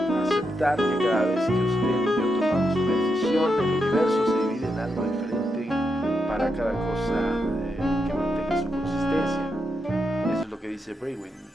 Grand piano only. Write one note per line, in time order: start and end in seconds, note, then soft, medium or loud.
0.08 0.31 F#3 medium
0.08 0.31 B3 soft
0.08 0.32 C#4 soft
0.08 0.32 D#4 medium
0.43 0.73 G#1 medium
0.77 1.01 F#3 medium
0.77 1.01 B3 medium
0.77 1.01 C#4 medium
0.77 1.01 D#4 medium
1.12 1.35 F#3 medium
1.12 1.36 B3 soft
1.12 1.36 C#4 soft
1.12 1.36 D#4 medium
1.48 1.77 B1 medium
1.48 1.78 B2 medium
1.82 2.05 A3 medium
1.82 2.06 B3 medium
1.82 2.06 C#4 medium
1.82 2.06 E4 medium
2.17 2.40 A3 medium
2.17 2.40 B3 medium
2.17 2.41 C#4 soft
2.17 2.41 E4 medium
2.52 2.82 F#1 medium
2.52 2.82 F#2 medium
2.88 3.11 A3 medium
2.88 3.11 B3 soft
2.88 3.11 C#4 medium
2.88 3.11 E4 medium
3.22 3.46 A3 medium
3.22 3.46 B3 medium
3.22 3.46 C#4 medium
3.22 3.46 E4 medium
3.58 3.87 F#1 medium
3.92 4.15 A3 medium
3.92 4.16 B3 medium
3.92 4.16 C#4 medium
3.92 4.16 E4 medium
4.27 4.50 A3 medium
4.27 4.50 B3 soft
4.27 4.51 C#4 medium
4.27 4.50 E4 medium
4.62 4.92 A#1 medium
4.96 5.20 G#3 medium
4.96 5.20 A#3 medium
4.96 5.20 B3 medium
4.96 5.20 D4 medium
5.32 5.55 G#3 medium
5.32 5.55 A#3 medium
5.32 5.55 B3 medium
5.32 5.55 D4 medium
5.68 5.97 D#2 medium
6.02 6.26 F3 medium
6.02 6.25 G#3 soft
6.02 6.26 C#4 soft
6.02 6.26 D#4 medium
6.36 6.60 F3 soft
6.36 6.60 G#3 soft
6.36 6.60 C#4 soft
6.36 6.61 D#4 medium
6.73 7.02 A#1 medium
6.73 7.03 A#2 medium
7.07 7.30 F3 soft
7.07 7.30 G#3 soft
7.07 7.30 C#4 soft
7.07 7.31 D#4 medium
7.42 7.65 F3 soft
7.42 7.65 G#3 soft
7.42 7.66 C#4 soft
7.42 7.66 D#4 medium
7.78 8.08 A#1 medium
8.13 8.36 F3 medium
8.13 8.36 G#3 soft
8.13 8.36 C#4 soft
8.13 8.36 D#4 medium
8.48 8.71 F3 soft
8.48 8.71 G#3 soft
8.48 8.71 C#4 soft
8.48 8.71 D#4 soft
8.83 9.13 A#1 medium
9.17 9.41 F3 soft
9.17 9.40 G#3 soft
9.17 9.41 C#4 soft
9.17 9.41 D#4 medium
9.52 9.75 F3 soft
9.52 9.75 G#3 soft
9.52 9.76 C#4 soft
9.52 9.75 D#4 medium
9.88 10.18 B1 medium
10.23 10.43 E3 soft
10.23 10.43 A3 soft
10.23 10.43 B3 soft
10.23 10.43 C#4 medium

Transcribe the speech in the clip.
aceptar que cada vez que usted y yo tomamos una decisión, el universo se divide en algo diferente para cada cosa eh, que mantenga su consistencia. Eso es lo que dice Brewin,